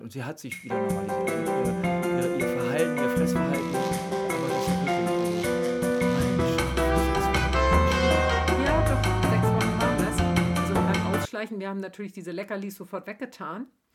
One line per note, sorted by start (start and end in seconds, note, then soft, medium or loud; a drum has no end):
0.52 high conga soft
0.52 claves medium
0.52 maracas medium
0.70 1.01 G3 medium
0.70 1.02 G4 medium
0.70 1.02 C5 medium
0.70 high conga soft
0.89 high conga medium
0.89 maracas medium
1.08 1.24 G3 medium
1.08 1.24 G4 medium
1.08 1.24 C5 medium
1.08 high conga soft
1.08 maracas soft
1.27 1.43 E3 medium
1.27 1.43 E4 medium
1.27 1.43 E5 medium
1.27 high conga soft
1.27 claves medium
1.27 maracas medium
1.46 1.77 G3 medium
1.46 1.78 G4 medium
1.46 1.78 C5 medium
1.46 high conga soft
1.46 maracas medium
1.65 high conga medium
1.65 maracas medium
1.83 1.99 F3 medium
1.83 1.99 F4 medium
1.83 2.00 F5 medium
1.83 high conga medium
1.83 claves medium
1.83 maracas soft
2.02 2.34 F3 medium
2.02 2.34 F4 medium
2.02 2.34 F5 medium
2.02 maracas medium
2.22 high conga soft
2.22 maracas medium
2.40 2.72 B3 medium
2.40 2.72 B4 medium
2.40 2.72 D5 medium
2.40 high conga soft
2.40 claves medium
2.40 maracas medium
2.60 high conga soft
2.60 maracas soft
2.78 2.94 B3 medium
2.78 2.94 B4 medium
2.78 2.94 D5 medium
2.78 high conga soft
2.78 maracas medium
2.97 3.29 B3 medium
2.97 3.29 B4 medium
2.97 3.29 D5 medium
2.97 high conga soft
2.97 claves medium
2.97 maracas medium
3.16 high conga medium
3.16 maracas medium
3.35 3.67 E3 medium
3.35 3.67 E4 medium
3.35 3.67 E5 medium
3.35 high conga medium
3.35 maracas soft
3.54 high conga soft
3.54 long guiro medium
3.54 claves medium
3.54 maracas medium
3.73 4.05 G3 medium
3.73 4.05 G4 medium
3.73 4.05 C5 medium
3.73 high conga soft
3.73 maracas medium
3.91 high conga medium
3.91 short guiro medium
3.91 maracas medium
4.11 4.27 G3 medium
4.11 4.27 G4 medium
4.11 4.27 C5 medium
4.11 high conga soft
4.11 short guiro medium
4.11 maracas soft
4.29 4.45 E3 medium
4.29 4.46 E4 medium
4.29 4.46 E5 medium
4.29 high conga soft
4.29 long guiro medium
4.29 claves medium
4.29 maracas medium
4.48 4.81 G3 medium
4.48 4.81 G4 medium
4.48 4.81 C5 medium
4.48 high conga soft
4.48 maracas medium
4.67 high conga medium
4.67 short guiro medium
4.67 maracas medium
4.87 5.03 F3 medium
4.87 5.03 F4 medium
4.87 5.03 F5 medium
4.87 short guiro medium
4.87 claves medium
4.87 maracas soft
5.06 5.37 F3 medium
5.06 5.38 F4 medium
5.06 5.38 F5 medium
5.06 high conga soft
5.06 long guiro medium
5.06 maracas medium
5.25 high conga soft
5.25 maracas medium
5.43 5.75 B3 medium
5.43 5.75 B4 medium
5.43 5.75 D5 medium
5.43 high conga medium
5.43 short guiro medium
5.43 claves medium
5.43 maracas medium
5.63 high conga soft
5.63 short guiro medium
5.63 maracas soft
5.82 5.98 B3 medium
5.82 5.98 B4 medium
5.82 5.98 D5 medium
5.82 high conga medium
5.82 long guiro medium
5.82 maracas medium
6.01 6.32 B3 medium
6.01 6.32 B4 medium
6.01 6.33 D5 medium
6.01 high conga medium
6.01 claves medium
6.01 maracas medium
6.20 low conga medium
6.20 short guiro medium
6.20 maracas medium
6.39 6.55 E3 medium
6.39 6.54 E4 medium
6.39 6.55 E5 medium
6.39 low conga medium
6.39 short guiro medium
6.39 maracas soft
6.58 7.11 C2 medium
6.58 high bongo medium
6.58 high conga soft
6.58 high timbale medium
6.58 claves medium
6.58 maracas medium
6.77 7.08 E3 medium
6.77 7.08 E4 medium
6.77 7.31 E4 medium
6.77 7.31 G4 loud
6.77 7.08 E5 medium
6.77 high conga soft
6.77 high timbale medium
6.77 maracas medium
6.96 high bongo medium
6.96 high conga medium
6.96 maracas medium
7.15 7.68 C2 medium
7.15 7.46 G3 medium
7.15 7.47 G4 medium
7.15 7.47 G5 medium
7.15 high conga soft
7.15 high timbale medium
7.15 maracas soft
7.34 7.44 G4 medium
7.34 7.44 B4 medium
7.34 high bongo medium
7.34 high conga soft
7.34 low conga medium
7.34 high timbale medium
7.34 claves medium
7.34 maracas medium
7.53 7.69 E4 medium
7.53 7.89 A4 medium
7.53 7.89 C5 loud
7.53 7.69 E5 medium
7.53 7.69 E6 medium
7.53 high conga soft
7.53 high timbale medium
7.71 8.61 D#2 medium
7.71 8.03 B3 medium
7.71 8.03 B4 medium
7.71 8.04 B5 medium
7.71 high bongo medium
7.71 low bongo medium
7.71 high conga medium
7.71 low timbale medium
7.71 maracas medium
7.90 8.27 F#4 medium
7.90 8.26 C5 loud
7.90 high conga medium
7.90 high timbale medium
7.90 claves medium
7.90 maracas soft
8.09 8.41 D#3 medium
8.09 8.41 D#4 medium
8.09 8.41 D#5 medium
8.09 high bongo medium
8.09 high conga soft
8.09 maracas medium
8.28 8.38 F#4 medium
8.28 8.38 A#4 medium
8.28 high conga soft
8.28 high timbale medium
8.48 8.64 F#3 medium
8.48 9.20 D#4 medium
8.48 9.20 F#4 medium
8.48 8.64 F#4 medium
8.48 8.64 F#5 medium
8.48 high bongo medium
8.48 high conga medium
8.48 high timbale medium
8.48 claves medium
8.48 maracas medium
8.66 9.20 G#1 medium
8.66 8.98 D#3 medium
8.66 8.98 D#4 medium
8.66 8.98 D#5 medium
8.66 high bongo soft
8.66 high conga soft
8.66 high timbale medium
8.66 maracas soft
8.86 high bongo medium
8.86 high conga soft
8.86 maracas medium
9.04 9.21 F#3 medium
9.04 9.21 F#4 medium
9.04 9.21 F#5 medium
9.04 high bongo soft
9.04 high conga soft
9.04 high timbale medium
9.04 claves medium
9.04 maracas soft
9.23 10.12 A#1 medium
9.23 9.39 D#3 medium
9.23 9.40 D#4 medium
9.23 9.40 D#5 medium
9.23 high bongo medium
9.23 low bongo medium
9.23 high conga medium
9.23 high timbale medium
9.23 maracas medium
9.42 9.74 A3 medium
9.42 9.74 A4 medium
9.42 9.74 A5 medium
9.42 high bongo soft
9.42 high conga medium
9.42 maracas soft
9.61 high bongo medium
9.61 high timbale medium
9.61 claves medium
9.61 maracas medium
9.80 10.12 D3 medium
9.80 10.12 D4 medium
9.80 10.13 D5 medium
9.80 high conga soft
9.80 high timbale medium
9.80 maracas medium
9.99 high bongo medium
9.99 high conga medium
9.99 maracas medium
10.18 10.71 F2 medium
10.18 10.49 F3 medium
10.18 10.50 F4 medium
10.18 10.50 F5 medium
10.18 high conga soft
10.18 high timbale medium
10.18 maracas soft
10.36 high bongo medium
10.36 high conga soft
10.36 low conga medium
10.36 high timbale medium
10.36 claves medium
10.36 maracas medium
10.56 10.72 D4 medium
10.56 10.72 D5 medium
10.56 10.72 D6 medium
10.56 high conga soft
10.56 high timbale medium
10.56 maracas medium
10.75 11.25 G2 medium
10.75 11.06 A3 medium
10.75 11.06 A4 medium
10.75 11.06 A5 medium
10.75 high bongo medium
10.75 low bongo medium
10.75 high conga medium
10.75 low timbale medium
10.75 maracas medium
10.93 high conga medium
10.93 high timbale medium
10.93 claves medium
10.93 maracas soft
11.13 11.25 D3 medium
11.13 11.25 D4 medium
11.13 11.25 D5 medium
11.13 high bongo medium
11.13 high conga soft
11.13 maracas medium